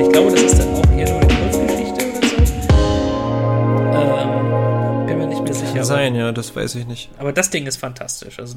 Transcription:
0.00 2.66 G#3 medium
0.00 0.12 C#4 medium
0.00 2.66 C#4 medium
0.00 2.68 C#4 medium
0.00 0.12 D#4 medium
0.00 2.66 D#4 medium
0.00 0.12 F#4 medium
0.00 2.66 F#4 medium
0.00 0.12 A#4 medium
0.00 0.82 A#4 medium
0.00 2.70 A#4 medium
0.00 0.13 C5 medium
0.00 2.70 F#5 medium
0.00 2.70 G#5 loud
0.14 1.18 C#4 medium
0.14 1.18 D#4 medium
0.14 1.18 F#4 medium
0.14 1.18 A#4 medium
0.14 finger snap medium
0.14 shaker medium
0.29 shaker soft
0.37 snare loud
0.37 shaker soft
0.52 kick medium
0.61 shaker medium
0.75 shaker soft
0.83 2.68 G#4 medium
0.83 kick loud
0.83 shaker soft
1.06 finger snap soft
1.06 shaker medium
1.22 1.27 C#4 medium
1.22 1.27 D#4 medium
1.22 1.27 F#4 medium
1.22 1.27 A#4 loud
1.22 kick loud
1.22 shaker soft
1.30 snare loud
1.30 shaker soft
1.53 1.66 C#4 medium
1.53 1.66 D#4 medium
1.53 1.66 F#4 medium
1.53 1.66 A#4 medium
1.53 shaker medium
1.68 1.74 C#4 medium
1.68 1.74 D#4 medium
1.68 1.74 F#4 medium
1.68 1.74 A#4 medium
1.68 finger snap soft
1.68 shaker medium
1.76 shaker soft
1.99 finger snap medium
1.99 shaker medium
2.14 shaker soft
2.23 snare loud
2.23 shaker soft
2.38 kick medium
2.46 shaker medium
2.62 shaker soft
2.69 7.18 A#2 medium
2.69 7.49 C#4 medium
2.69 7.18 C#4 medium
2.69 7.49 D#4 medium
2.69 7.18 D#4 medium
2.69 7.18 F4 medium
2.69 7.49 G#4 medium
2.69 7.18 G#4 medium
2.69 7.49 C5 medium
2.69 7.18 C5 medium
2.69 kick loud
2.69 crash medium
2.79 7.18 A#4 medium
2.87 7.18 C5 medium
2.92 7.18 D#5 medium
2.99 7.18 G#5 medium

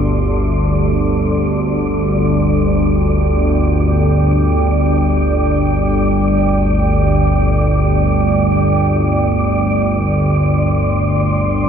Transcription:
0.00 11.68 G1 medium
0.00 11.68 D2 medium
0.00 11.68 G3 medium
0.00 11.68 D4 medium
0.00 11.68 A4 medium
0.00 11.68 D5 medium
0.00 1.98 C6 medium
1.93 9.72 G5 medium
9.69 11.68 C6 medium

